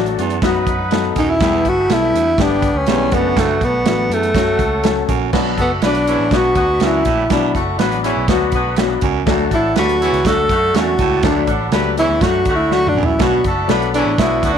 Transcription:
Already playing: A1 F#3 A3 D4 F#4 A4 D5 F#5 A5
0.06 closed hi-hat
0.19 E2 F#2, closed hi-hat
0.30 closed hi-hat
0.42 F#2 F#3 B3 D#4 F#4 B4 D#5 B5, kick, snare, closed hi-hat
0.67 F#2, kick, closed hi-hat
0.91 F#3 B3 D#4 A4, snare, closed hi-hat
1.16 D#1 F#2 D#4, kick, snare, closed hi-hat
1.30 E4
1.40 E1 E2 E3 G3 B3 E4 G4 A4 E5 G5, kick, snare, closed hi-hat
1.65 G1 F#4, kick, closed hi-hat
1.90 B1 G3 B3 E4 A4, snare, closed hi-hat
2.13 D2 E2, closed hi-hat
2.38 G1 D3 G3 B3 D4 G4 B4, kick, snare, closed hi-hat
2.62 kick, closed hi-hat
2.75 D2 C#4
2.87 B1 E2 G3 B3 D4 G4, snare, closed hi-hat
3.11 F#1 F#2 D3 F#3 A3 B3 D4 F#4 F#5 A5, kick, snare, closed hi-hat
3.36 F#1 D2 A3, kick, snare, closed hi-hat
3.61 B1 B3, kick, closed hi-hat
3.85 A1 F#3 A3 D4 F#4, snare, closed hi-hat
4.09 E2 F#2, closed hi-hat
4.13 A3
4.23 closed hi-hat
4.33 F#2 F#3 A3 C#4 F#4 A4 C#5 F#5, kick, snare, closed hi-hat
4.59 C#2, kick, closed hi-hat
4.83 F#3 A3 C#4 A4, snare, closed hi-hat
5.09 A#1 F#2, kick, closed hi-hat
5.32 B1 B2 F#3 B3 D4 F#4 D5 F#5 B5, kick, snare, crash
5.57 F#1 A3 B3 F#4 A4, kick, closed hi-hat
5.82 B1 F#3 B3 D4 F#4 B4, snare, closed hi-hat
5.86 D4
5.95 closed hi-hat
6.07 E2 E3 C#4 E4, closed hi-hat
6.19 A1
6.31 B1 D3 F#3 B3 D4 F#4, kick, snare, closed hi-hat
6.36 F#4
6.55 D2 D3 B3 F#4, kick, closed hi-hat
6.80 C#2 F#2 F#3 B3 D4 F#4, snare, closed hi-hat
6.86 E4
7.05 A#1 A2, kick, snare, closed hi-hat
7.30 B1 B2 F#3 B3 D4 E4, kick, snare, closed hi-hat
7.34 D4
7.54 F#1 A3 F#4 A4, kick, closed hi-hat
7.77 A1 F#3 B3 D4 F#4 B4, snare, closed hi-hat
7.92 closed hi-hat
8.03 E2 E3 C#4 E4, closed hi-hat
8.17 B1
8.28 D2 D3 F#3 B3 D4 F#4, kick, snare, closed hi-hat
8.52 B1 D3 B3 F#4, kick, closed hi-hat
8.77 F#3 B3 D4 F#4, snare, closed hi-hat
9.01 C#2 F#2, kick, closed hi-hat
9.26 D2 F#3 A3 D4 F#4 D5 A5, kick, snare, closed hi-hat
9.51 A1 F#3 D4 E4 A4, kick, closed hi-hat
9.76 D2 F#3 A3 B3 D4 F#4 G4 A4 B4, snare, closed hi-hat
9.89 closed hi-hat
10.01 E2 E3 C#4 E4, closed hi-hat
10.13 C#2, closed hi-hat
10.25 D2 D3 F#3 A3 D4 F#4 A4, kick, snare, closed hi-hat
10.49 F#2 D3 A3 F#4, kick, closed hi-hat
10.74 E2 F#2 F#3 A3 D4 F#4, snare, closed hi-hat
10.99 C#2 A2, kick, closed hi-hat
11.23 D2 F#3 A3 D4 A4 B5, kick, snare, closed hi-hat
11.47 A1 F#3 D4 A4, kick, closed hi-hat
11.72 C#2 F#3 A3 B3 D4 G4 A4 B4, snare, closed hi-hat
11.97 E2 E3 C#4 E4, closed hi-hat
12.09 D2
12.21 F#2 D3 F#3 A3 D4 F#4, kick, snare, closed hi-hat
12.45 D2 D3 A3 F#4, kick, closed hi-hat
12.56 E4
12.71 F#3 A3 D4 F#4, snare
12.87 D4, mid tom
12.95 A#1 F#2
13.03 E4, floor tom
13.19 B1 B2 F#3 B3 D4 F#4, kick, snare, closed hi-hat
13.44 F#1 A3 F#4 A4, kick, closed hi-hat
13.68 B1 F#3 B3 D4 A4 B4, snare, closed hi-hat
13.82 closed hi-hat
13.94 E2 E3 C#4 D4 E4, closed hi-hat
14.06 A1
14.18 B1 D3 F#3 B3 D4 E4 F#4, kick, snare, closed hi-hat
14.43 D2 D3 B3 F#4, kick, closed hi-hat
14.54 D4

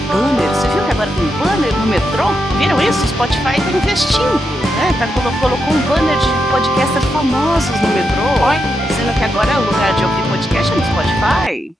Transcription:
Already playing: D3 G3
0.08 G2 D3 G3 D4
0.13 C2
0.26 snare
0.35 G1 G2 D3 G3 B3, snare, open hi-hat
0.40 G3
0.64 G2 D3 G3, kick
0.89 G1 G2 D3 G3, kick, open hi-hat
1.17 G1 G2 D3 G3 D5, kick
1.32 A4
1.42 G1 G2 D3 G3, snare, open hi-hat
1.47 G4
1.58 D5
1.70 G1 G2 D3 G3 A4, kick
1.88 G4
1.97 G1 G2 D3 G3 D5, kick, open hi-hat
2.11 A4
2.24 G1 G2 D3 G3 G4
2.49 G1 G2 D3 G3 F#4, kick
2.53 G4
2.64 mid tom
2.77 E1 G2 D3 G3, snare
2.90 snare
3.03 D1 D2 A2 D3, kick, crash
3.30 D1 D2 A2 D3 A5, kick
3.45 G5
3.57 C2 D2 A2 D3 F5, snare, open hi-hat
3.73 G5
3.83 D1 D2 A2 D3 F5, kick
4.00 D5
4.10 D1 D2 A2 D3 A4 D5, kick, open hi-hat
4.35 G1 D2 A2 D3
4.61 E1 D2 B5, snare, open hi-hat
4.65 A2 D3 C6
4.90 D2 A2 D3 A5, kick
5.06 G#5
5.16 F1 F2 C3 F3 G5, kick, open hi-hat
5.33 A5
5.43 F1 F2 C3 F3 G#5, kick
5.60 G5
5.69 F1 F2 C3 F3, snare, open hi-hat
5.73 F5
5.86 D5
5.96 F1 F2 C3 F3 G4 C5, kick
6.22 F1 F2 C3 F3, kick, open hi-hat
6.49 F1 F2 C3 F3
6.75 F1 F2 C3 F3, snare, open hi-hat
7.02 G1 G2 D3 G3, kick
7.29 G1 G2 D3 G3, open hi-hat
7.33 A4
7.44 D5
7.56 G1 G2 D3 G3 F5, kick
7.67 F#5
7.73 G5
7.83 F2 G2 D3 G3, snare, open hi-hat
8.09 G1 G2 D3 G3, kick
8.36 G1 G2 D3 G3, kick, open hi-hat
8.64 C2 G2 D3 G3
8.79 F5
8.89 G1 G2 D3 G3, snare, open hi-hat
9.05 G5
9.17 G2 D3 G3, kick
9.34 D5
9.43 A1 A2 E3 A3, kick, snare
9.70 A1 A2 E3 A3 E4 A4, snare
9.97 A1 A2 E3 A3, high tom
10.24 A1 A2 E3 A3, high tom
10.51 A1 A2 E3 A3, kick, mid tom
10.55 D5
10.65 mid tom
10.76 A1 A2 E3 A3, mid tom
10.81 G5
10.91 A5, mid tom
11.02 A1 A2 E3 A3 G#5, mid tom
11.07 A5
11.17 floor tom
11.31 E1 A2 E3 A3, floor tom

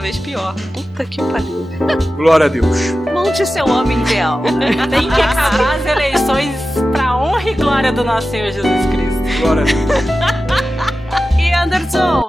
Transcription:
0.13 F#2, open hi-hat
0.35 snare
0.56 snare
0.77 closed hi-hat
1.18 C4 D#4 G4 A4, open hi-hat
1.38 F2, open hi-hat
1.80 C4 D#4 G4 A4
1.99 F2, closed hi-hat
2.42 open hi-hat
2.61 E2 B3 D4 F#4 G4 B4, open hi-hat
3.07 D5
3.24 E5, closed hi-hat
3.65 B3 D4 F#4 A4, muted upright bass stroke, snare, open hi-hat
3.85 B1, open hi-hat
4.48 B3 D4 F#4 G4, closed hi-hat
4.90 open hi-hat
5.09 A1 E5, open hi-hat
5.49 B4, snare, ride
5.54 C5
6.14 A3 C4 E4 F#4 G5
6.34 D2, open hi-hat
6.76 A3 C4 E4 A4
6.96 closed hi-hat
7.38 open hi-hat
7.58 G1 A3 B3 D4 F#4 D5, open hi-hat
7.98 A#4
8.03 B4
8.20 closed hi-hat
8.63 G3 B3 D4 F#4 F#5, open hi-hat
8.82 E1, open hi-hat
9.44 G#1 G3 B3 D4 E4, closed hi-hat
9.87 open hi-hat
10.06 A1 E5, open hi-hat
10.45 B4, kick, ride
10.50 C5
11.11 G5, open hi-hat
11.30 D2, open hi-hat
11.73 snare
11.93 F#3 A#3 C4 F4 D#5, closed hi-hat
12.13 C2

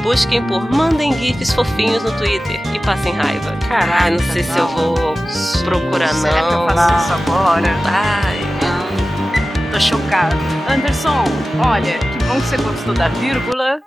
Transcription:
Already playing: A#2 G3 A#3 F4 G#4 A#4 F5
0.13 C2 A#2 F4 G4 A#4, kick, closed hi-hat
0.33 F4, high tom
0.41 A#2
0.52 G4
0.71 A#1 G3 A#3, snare
0.91 F4 A#4, kick
1.10 C2 F5, snare
1.29 A#1 A#2 A#4, floor tom
1.48 G#1 G#2 G#3 A#3 D#4 G4 C5, kick, closed hi-hat
1.68 D#4, kick, closed hi-hat
1.77 G#2
1.87 G#4, snare, closed hi-hat
2.06 C2 G#3 A#3 D5, snare, closed hi-hat
2.25 D#4 A#4 C5, kick, closed hi-hat
2.45 G1 A#4 F5, closed hi-hat
2.64 D#2 D#3 G4 G#4, snare, closed hi-hat
2.83 C2 G#2 D#4 G4 C5, kick, closed hi-hat
3.03 D#4, kick, snare, closed hi-hat
3.12 G#2
3.23 snare, closed hi-hat
3.41 G#1 G#3 A#3, closed hi-hat
3.61 D#4 A#4, kick, closed hi-hat
3.80 C2 F5, closed hi-hat
4.00 G2 D#3 G4, kick, closed hi-hat
4.18 C2 C3 A#4 D5, kick, closed hi-hat
4.38 D4, kick, closed hi-hat
4.48 C3
4.57 A#4, snare, closed hi-hat
4.76 F2 G3 A#3 D#4, snare, closed hi-hat
4.95 D4 G4 C5, kick, closed hi-hat
5.16 A#1 G5, closed hi-hat
5.25 G#4
5.34 G2 D4 A#4, closed hi-hat
5.54 F2 C3 A#4 C5 D5, kick, closed hi-hat
5.74 D4, kick, closed hi-hat
5.82 C3
5.93 A#4, snare, closed hi-hat
6.11 C2 G3 A#3, closed hi-hat
6.31 D4 C5, kick, closed hi-hat
6.50 F2 G5, closed hi-hat
6.69 G#1 G2 G4, kick, closed hi-hat
6.79 A#4
6.88 G1 G2 D3 G3 A#3 D4 F4 D5, kick, crash
6.92 A#4
7.07 G1 G3 A#3 D4 G4, snare, ride
7.26 F1 D3 G3 A#3 D4, snare, ride
7.46 G3 A#3 D4 F4, snare, ride
7.55 G2
7.64 G2 D3 G3 A#3 D4 G4 A#4, kick, ride
7.75 G1 A#4
7.84 G2 G3 A#3 D4, snare, ride
7.95 F4
8.03 G1 D3 G3 A#3 D4 F5, snare, ride
8.21 G1 G2 D3 G3 A#3 D4 D5, kick, ride
8.40 G1 G3 A#3 D4 G4, ride
8.59 F1 D3 G3 A#3 D4, snare, ride
8.79 G3 A#3 D4 F4, ride
8.90 G2
8.98 G2 D3 G3 A#3 D4 A#4, kick, snare, ride
9.09 G1
9.17 G2 G3 A#3 D4 F4, ride
9.36 D2 D3 G3 A#3 D4 F5, kick, snare, ride
9.54 D#2 D#3 G3 A#3 D#4 D5, kick, ride
9.73 D#2 G3 A#3 D#4 G4, snare, ride
9.92 D2 D#3 G3 A#3 D#4, snare, ride
10.12 G3 A#3 D#4, ride
10.22 D#3
10.30 D#3 G3 A#3 D#4 G4 A#4, kick, ride
10.41 D#2
10.50 D#3 G3 A#3 D#4, ride
10.68 D#2 D#3 G3 A#3 D#4 F5, snare, ride
10.87 D#2 D#3 G3 A#3 D#4 D5, kick, ride
11.06 D#2 G3 A#3 D#4 G4, snare, ride
11.25 D2 D#3 G3 A#3 D#4, snare, ride
11.44 G3 A#3 D#4, ride
11.53 D#3
11.63 D#3 G3 A#3 D#4 G4 A#4, kick, high tom
11.73 D#2
11.81 D#3 G3 A#3 D#4, snare
12.00 C2 D#3 G3 A#3 D#4 F5, kick
12.19 A#1 A#2 F3 G#3 D4 D5, kick, crash
12.38 A#1 F3 G#3 D4 G#4, snare, ride
12.58 G#1 A#2 F3 G#3 D4, snare, ride
12.77 F3 G#3 D4 F4, ride
12.86 A#2
12.95 A#2 F3 G#3 D4 G#4 A#4, kick, ride
13.05 A#1
13.13 A#2 F3 G#3 D4 F4, snare, ride
13.32 A#1 A#2 F3 G#3 D4 F5, ride

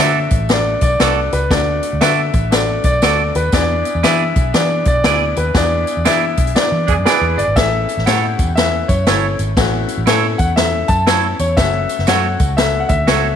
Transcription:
0.00 D3 A3 D4 F#4 A4 D5 E5
0.31 A1, kick, closed hi-hat, tambourine
0.49 A3 D4 F#4 A4 D5, snare, closed hi-hat, tambourine
0.81 B1 D5, kick, closed hi-hat, tambourine
1.00 C2 A3 D4 F#4 A4 B4 D5, snare, closed hi-hat, tambourine
1.32 C#2 B4, closed hi-hat, tambourine
1.51 D2 A3 D4 F#4 A4 D5, kick, snare, closed hi-hat, tambourine
1.83 closed hi-hat, tambourine
1.93 D2
2.01 D3 A3 D4 F#4 A4 B4 D5 E5, snare, closed hi-hat, tambourine
2.33 A1, kick, closed hi-hat, tambourine
2.51 A3 D4 F#4 A4 D5, snare, closed hi-hat, tambourine
2.84 B1 D5, kick, closed hi-hat, tambourine
3.02 D2 A3 D4 F#4 A4 D5, snare, closed hi-hat, tambourine
3.35 D#2 B4, closed hi-hat, tambourine
3.52 E2 B3 D4 E4 G#4 D5, kick, snare, closed hi-hat, tambourine
3.85 closed hi-hat, tambourine
3.95 E2
4.03 E3 B3 D4 E4 G#4 D5 E5, snare, closed hi-hat, tambourine
4.36 B1, kick, closed hi-hat, tambourine
4.54 E3 B3 D4 E4 G#4 D5, snare, closed hi-hat, tambourine
4.85 B1 D5, kick, closed hi-hat, tambourine
5.04 D2 B3 D4 E4 G#4 D5, snare, closed hi-hat, tambourine
5.36 D#2 B4, closed hi-hat, tambourine
5.54 E2 B3 D4 E4 G#4 D5, kick, snare, closed hi-hat, tambourine
5.87 closed hi-hat, tambourine
5.97 E2
6.05 E3 B3 D4 E4 G#4 D5 E5, snare, closed hi-hat, tambourine
6.37 B1, kick, closed hi-hat, tambourine
6.47 closed hi-hat
6.55 B3 D4 E4 G#4 D5, snare, closed hi-hat, tambourine
6.72 E3
6.87 E2 E3 D4 G#4, kick, closed hi-hat, tambourine
6.97 F#2
7.05 E3 B3 D4 E4 G#4 B4 D5, snare, closed hi-hat, tambourine
7.21 E2
7.38 G1 D5, closed hi-hat, tambourine
7.47 G#1
7.56 A1 A3 C#4 E4 A4 E5, kick, snare, closed hi-hat, tambourine
7.89 closed hi-hat, tambourine
7.97 A1, snare
8.06 A2 A3 C#4 E4 G4 A4 C#5 F#5, snare, closed hi-hat, tambourine
8.39 E2, kick, closed hi-hat, tambourine
8.55 A3 C#4 E4 B4 E5, snare, closed hi-hat, tambourine
8.88 F#2 C#5, kick, closed hi-hat, tambourine
9.07 G1 A3 C#4 E4 A4 C#5, snare, closed hi-hat, tambourine
9.39 G#1, closed hi-hat, tambourine
9.57 A1 A3 C#4 E4 F#4, kick, snare, closed hi-hat, tambourine
9.88 closed hi-hat, tambourine
9.97 A1
10.06 A2 A3 C#4 E4 A4 C#5, snare, closed hi-hat, tambourine
10.38 E2 F#5, kick, closed hi-hat, tambourine
10.56 A3 C#4 E4 A4 E5, snare, closed hi-hat, tambourine
10.88 F#2 A5, kick, closed hi-hat, tambourine
11.06 A3 C#4 E4 A4 C#5, snare, closed hi-hat, tambourine
11.39 E2 C#5, closed hi-hat, tambourine
11.57 F#1 A3 C#4 F#4 A4 E5, kick, snare, closed hi-hat, tambourine
11.89 closed hi-hat, tambourine
11.99 F#1, snare
12.07 F#2 A3 C#4 F#4 A4 C#5 F#5, snare, closed hi-hat, tambourine
12.39 C#2, kick, closed hi-hat, tambourine
12.57 A3 C#4 F#4 A4 E5, snare, closed hi-hat, tambourine
12.80 F#5
12.89 D2 E5, kick, closed hi-hat, tambourine
13.07 C#2 A3 C#4 F#4 A4 C#5, snare, closed hi-hat, tambourine

